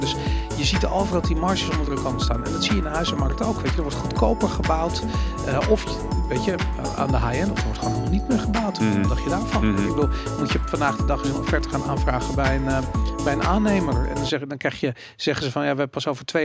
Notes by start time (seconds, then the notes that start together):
Already playing: C#4 E4 A4 F#5 A5
0.01 C#2 C#4 E4 A4, open hi-hat, high bongo, high conga, shaker
0.14 C#2, closed hi-hat, shaker
0.26 E4, kick, closed hi-hat, high bongo, shaker
0.39 closed hi-hat
0.50 A1 A3, cross-stick, open hi-hat, high bongo, shaker
0.63 A1, kick, closed hi-hat, high conga, shaker
0.74 A5, kick, clap, closed hi-hat, shaker
0.88 closed hi-hat, high bongo
0.99 E1 A3, open hi-hat, shaker
1.12 E1, closed hi-hat, cowbell, high bongo, shaker
1.24 F#3 A3 C#4 E4 F#4 A4 E5 C#6, kick, closed hi-hat, high bongo, shaker
1.37 closed hi-hat, cowbell
1.48 F#1 A3, open hi-hat, high bongo, high conga, shaker
1.61 F#1, closed hi-hat, shaker
1.72 C#4 C#6, kick, clap, closed hi-hat, shaker
1.85 closed hi-hat, high bongo
1.97 F#1 F#3 A3 C#4 E4 A4, cross-stick, open hi-hat, high conga, shaker
2.09 F#1, closed hi-hat, high bongo, shaker
2.21 C#4 E6, kick, closed hi-hat, shaker
2.34 closed hi-hat, high bongo
2.46 F#1 A3, cross-stick, open hi-hat, cowbell, shaker
2.58 F#2, closed hi-hat, high conga, shaker
2.70 F#3 E6, kick, clap, closed hi-hat, high bongo, shaker
2.83 closed hi-hat
2.94 F#1, cross-stick, open hi-hat, cowbell, high bongo, shaker
3.07 F#2 A3 C#6, closed hi-hat, shaker
3.18 F#3 A3 C#4 E4 A4 C#6, kick, closed hi-hat, high bongo, shaker
3.32 closed hi-hat, cowbell
3.42 F#1 A3, open hi-hat, high conga, shaker
3.55 F#1, closed hi-hat, high bongo, shaker
3.67 C#4, kick, clap, closed hi-hat, shaker
3.80 closed hi-hat, high bongo
3.92 B1 F#3 A3 C#4 E4 A4, open hi-hat, high conga, shaker
4.04 B1, closed hi-hat, high bongo, shaker
4.16 C#4 A5, kick, closed hi-hat, shaker
4.29 closed hi-hat
4.41 F#1 A3, cross-stick, open hi-hat, high bongo, shaker
4.53 F#1, kick, closed hi-hat, high conga, shaker
4.65 F#3 A5, kick, clap, closed hi-hat, high bongo, shaker
4.78 closed hi-hat
4.89 E1, open hi-hat, high bongo, shaker
5.02 E1 A3, closed hi-hat, cowbell, shaker
5.14 F#3 A3 C#4 E4 A4 C#6, kick, closed hi-hat, shaker
5.26 closed hi-hat, cowbell, high bongo
5.38 F#1 A3, open hi-hat, high conga, shaker
5.51 F#1, closed hi-hat, high bongo, shaker
5.62 C#4 B5, kick, clap, closed hi-hat, shaker
5.75 closed hi-hat, high bongo
5.87 F#1 F#3 A3 C#4 E4 A4, cross-stick, open hi-hat, high conga, shaker
6.00 F#1, closed hi-hat, shaker
6.11 C#4 A5, kick, closed hi-hat, high bongo, shaker
6.24 closed hi-hat
6.35 F#1 A3, cross-stick, open hi-hat, cowbell, high bongo, shaker
6.48 F#2, closed hi-hat, high conga, shaker
6.60 F#3, kick, clap, closed hi-hat, high bongo, shaker
6.73 closed hi-hat
6.85 F#1 G#5, cross-stick, open hi-hat, cowbell, shaker
6.97 F#2 A3, closed hi-hat, high bongo, shaker
7.09 F#3 A3 C#4 E4 A4 A5, kick, closed hi-hat, shaker
7.21 closed hi-hat, cowbell, high bongo
7.33 F#1 A3, open hi-hat, high conga, shaker
7.46 F#1, closed hi-hat, high bongo, shaker
7.58 C#4 F#5, kick, clap, closed hi-hat, shaker
7.71 closed hi-hat
7.82 B1 F#3 A3 C#4 E4 A4 F#5, open hi-hat, high bongo, high conga, shaker
7.95 B1, closed hi-hat, shaker
8.06 C#4, kick, closed hi-hat, high bongo, shaker
8.19 closed hi-hat
8.31 A1 A3, cross-stick, open hi-hat, high bongo, shaker
8.43 A1, kick, closed hi-hat, high conga, shaker
8.55 F#3 A5, clap, closed hi-hat, shaker
8.68 closed hi-hat, high tom, high bongo
8.80 open hi-hat, mid tom, shaker
8.92 A3, closed hi-hat, mid tom, cowbell, high bongo, shaker
9.04 A3 C#4 E4 A4 C#6, kick, closed hi-hat, crash, high bongo, shaker
9.17 closed hi-hat, cowbell
9.28 A1 C#4, open hi-hat, high bongo, high conga, shaker
9.41 A1, closed hi-hat, shaker
9.53 E4 C#6, kick, clap, closed hi-hat, shaker
9.66 closed hi-hat, high bongo
9.77 A1 C#4 E4 A4, cross-stick, open hi-hat, high conga, shaker
9.90 A1, closed hi-hat, high bongo, shaker
10.01 E4 E6, kick, closed hi-hat, shaker
10.14 closed hi-hat, high bongo
10.26 A1 C#4, cross-stick, open hi-hat, cowbell, shaker
10.38 A2, closed hi-hat, high conga, shaker
10.50 A3 E6, kick, clap, closed hi-hat, high bongo, shaker
10.63 closed hi-hat
10.75 A1, cross-stick, open hi-hat, cowbell, high bongo, shaker
10.88 A2 C#4 C#6, closed hi-hat, shaker
10.99 A3 C#4 E4 A4 C#6, kick, closed hi-hat, high bongo, shaker
11.12 closed hi-hat, cowbell
11.24 A1 C#4, open hi-hat, high conga, shaker
11.36 A1, closed hi-hat, high bongo, shaker
11.48 E4, kick, clap, closed hi-hat, shaker
11.61 closed hi-hat, high bongo
11.72 C#2 C#4 E4 A4, open hi-hat, high conga, shaker
11.85 C#2, closed hi-hat, high bongo, shaker
11.97 E4 A5, kick, closed hi-hat, shaker
12.10 closed hi-hat
12.21 A1 C#4, cross-stick, open hi-hat, high bongo, shaker
12.33 A1, kick, closed hi-hat, high conga, shaker
12.45 A3 A5, kick, clap, closed hi-hat, high bongo, shaker
12.58 closed hi-hat
12.70 E1, open hi-hat, high bongo, shaker
12.82 E1 C#4, closed hi-hat, cowbell, shaker
12.94 A3 C#4 E4 A4 C#6, kick, closed hi-hat, shaker
13.07 closed hi-hat, cowbell, high bongo
13.19 A1 C#4, open hi-hat, high conga, shaker
13.31 A1, closed hi-hat, high bongo, shaker
13.43 E4 B5, kick, clap, closed hi-hat, shaker
13.56 closed hi-hat, high bongo
13.67 A1 C#4 E4 A4, cross-stick, open hi-hat, high conga, shaker
13.80 A1, closed hi-hat, shaker
13.92 E4 A5, kick, closed hi-hat, high bongo, shaker
14.05 closed hi-hat
14.16 A1 C#4, cross-stick, open hi-hat, cowbell, high bongo, shaker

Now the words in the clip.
Dus je ziet overal die marges onder druk komen te staan. En dat zie je in de huizenmarkt ook. Weet je, er wordt goedkoper gebouwd. Eh, of weet je, aan de high-end, of er wordt gewoon helemaal niet meer gebouwd. Wat dacht je daarvan? Mhm. Ik bedoel, moet je vandaag de dag eens een offerte gaan aanvragen bij een, eh, bij een aannemer. En dan, zeggen, dan krijg je, zeggen ze van ja, we hebben pas over twee